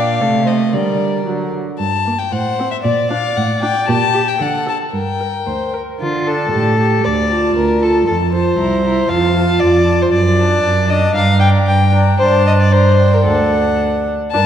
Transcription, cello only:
0.00 0.21 A#2 soft
0.20 0.73 C3 medium
0.72 1.25 D3 soft
1.26 1.58 D3 soft
1.79 2.21 G2 soft
2.32 2.74 A2 soft
2.84 3.25 A#2 medium
3.37 3.77 A2 medium
3.88 4.29 A#2 medium
4.40 4.82 D3 medium
4.93 5.35 G2 soft
5.47 5.89 D2 soft
6.00 6.46 D3 medium
6.53 6.98 A2 soft
7.04 7.49 D2 medium
7.56 8.01 D2 soft
8.07 8.53 F2 medium
8.58 9.04 C2 soft
9.10 9.55 F2 medium
9.61 10.07 F2 medium
10.13 10.58 F#2 medium
10.63 11.09 F#2 medium
11.15 11.61 G2 medium
11.67 12.13 G2 medium
12.20 13.28 G2 medium
13.26 14.13 D2 soft
14.34 14.46 G2 medium

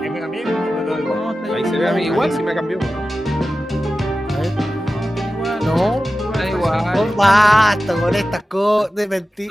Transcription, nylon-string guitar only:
0.00 0.45 G#3 medium
0.00 0.46 C4 medium
0.00 0.47 D#4 medium
0.00 0.48 G4 medium
0.45 1.63 F3 medium
0.45 1.64 C4 medium
0.45 1.65 D#4 medium
0.49 1.65 A4 medium
1.64 2.22 F3 soft
1.64 2.24 C4 soft
1.64 2.24 D#4 medium
1.64 2.24 A4 medium
2.23 2.82 F3 medium
2.23 2.81 C4 medium
2.23 2.82 D#4 medium
2.23 2.83 A4 medium
2.82 3.70 C4 medium
2.82 3.72 D#4 medium
2.82 3.71 G4 medium
2.82 3.70 D5 medium
3.70 3.99 D#4 soft
3.70 4.00 G4 soft
3.70 3.99 D5 soft
3.99 4.57 C4 soft
3.99 4.58 D#4 soft
3.99 4.59 G4 medium
3.99 4.60 D5 medium
4.58 4.87 C4 medium
4.58 4.86 D#4 medium
4.58 4.86 G4 medium
4.58 4.89 D5 medium
4.87 6.34 G3 medium
4.87 6.35 D4 medium
4.87 6.36 D#4 medium
4.91 6.33 A#2 soft
6.34 6.92 A#2 soft
6.34 6.94 G3 medium
6.34 6.94 D4 medium
6.34 6.95 D#4 medium
6.93 7.51 A#2 medium
6.93 7.51 G3 medium
6.93 7.52 D4 medium
6.93 7.52 D#4 medium
7.51 8.40 G#2 medium
7.51 8.40 G3 medium
7.51 8.41 C4 medium
7.51 8.40 D#4 medium

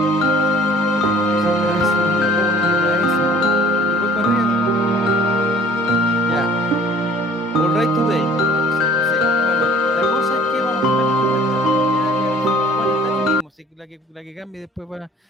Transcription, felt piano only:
0.00 1.00 G#2 medium
0.00 1.05 D#3 medium
0.00 0.19 C4 medium
0.00 1.00 D#4 soft
0.22 1.01 C4 medium
1.03 4.22 G#2 medium
1.43 2.62 F3 medium
1.83 3.40 G#3 medium
2.63 4.21 F3 medium
3.03 4.22 C4 medium
3.44 4.23 G#3 medium
4.26 5.85 A#2 medium
4.66 5.85 G3 medium
5.07 5.86 G4 medium
5.89 7.52 A#2 medium
6.29 7.51 F3 soft
6.71 7.53 D4 medium
7.55 10.79 D#3 medium
7.97 9.19 A#3 soft
8.39 9.98 G4 medium
9.21 10.79 A#3 medium
9.61 10.79 A#4 medium
10.02 10.80 G4 medium
10.83 13.40 C3 medium
11.23 12.43 G3 medium
11.64 13.21 D#4 medium
12.44 13.40 G3 medium
12.85 13.40 G4 medium
13.26 13.40 D#4 soft

